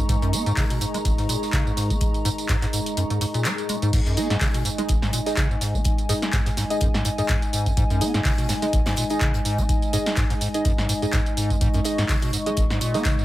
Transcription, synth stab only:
4.17 D#4 G#4 D#5
4.78 D#4 G#4 D#5
5.26 D#4 G#4 D#5
6.09 D#4 G#4 D#5
6.70 D#4 G#4 D#5
7.18 D#4 G#4 D#5
8.01 D#4 G#4 D#5
8.62 D#4 G#4 D#5
9.10 D#4 G#4 D#5
9.93 D#4 G#4 D#5
10.54 D#4 G#4 D#5
11.02 D#4 G#4 D#5
11.85 D#4 G#4 D#5
12.46 D#4 G#4 D#5
12.94 D#4 G#4 D#5

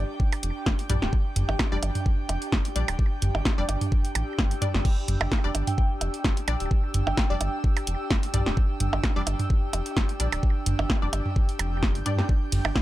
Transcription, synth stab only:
0.89 G3 D4 D5
1.72 G3 D4 D5
2.76 G3 D4 D5
3.58 G3 D4 D5
4.62 G3 D4 D5
5.44 G3 D4 D5
6.48 G3 D4 D5
7.30 G3 D4 D5
8.34 G3 D4 D5
9.16 G3 D4 D5
10.20 G3 D4 D5
11.02 G3 D4 D5
12.06 G3 D4 D5

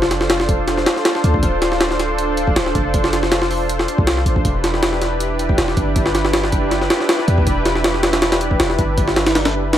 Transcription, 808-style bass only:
Already playing: F1
0.49 E1
1.24 D2
1.43 D1
2.56 D1
2.75 F1
3.50 E1
3.98 C2
4.26 A1
4.45 E1
5.58 E1
5.77 G1
6.52 F#1
7.28 E2
7.47 E1
8.60 E1
8.79 G1
9.54 F#1

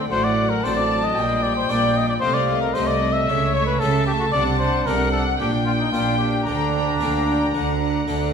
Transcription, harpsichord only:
0.12 A2
0.65 A2 C4 D4
1.18 A#2
1.69 A#2 A#3 D4
2.22 C3
2.75 C3 A3 D#4
3.29 C#3
3.81 C#3 A3 C#4
4.34 C3
4.87 C3 A3 D4
5.40 A#2
5.93 A#2 A#3 D4
6.47 D3
7.00 D3 A#3 D4
7.55 D3
8.08 D3 A3 D4

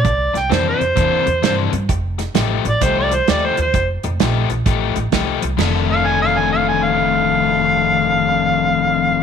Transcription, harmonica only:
Already playing: D5
0.38 G5
0.52 C5
0.69 C5
2.69 D5
2.84 C5
2.99 D5
3.15 C5
3.30 D5
3.45 C5
3.61 C5
5.91 F5
6.06 G#5
6.22 F5
6.38 G#5
6.52 F5
6.69 G#5
6.84 F5

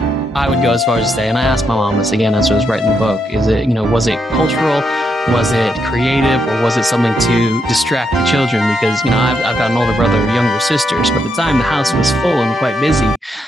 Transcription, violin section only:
Already playing: A5
0.49 F5
1.42 E5
1.53 D5
1.66 C5
1.89 D5
2.13 E5
4.33 C6
4.84 A#5
6.25 G5
6.69 A#5
7.16 C6
7.65 A#5
8.14 C6
10.03 B5
10.98 B5
11.20 D6
11.94 A#5
12.41 C6
12.65 D6

